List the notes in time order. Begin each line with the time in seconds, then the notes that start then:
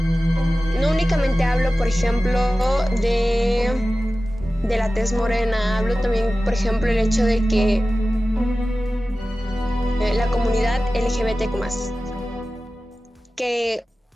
Already playing: E1 E2 E3 C#6 G6 C7
0.38 C4 B4
1.18 C4 B4
1.67 G#6
1.98 E2 F#3
2.78 C4 B4
3.19 G3
3.58 A3 C4 B4
4.39 E1 E2 G3 E6 A#6
5.18 B3 B4
5.59 F#3
5.98 G3 B3 B4
6.79 E2 A3
7.59 B3 B4
8.38 B3 B4
9.18 E1 E2 G3 B3 B4 B5 F#6
9.99 E6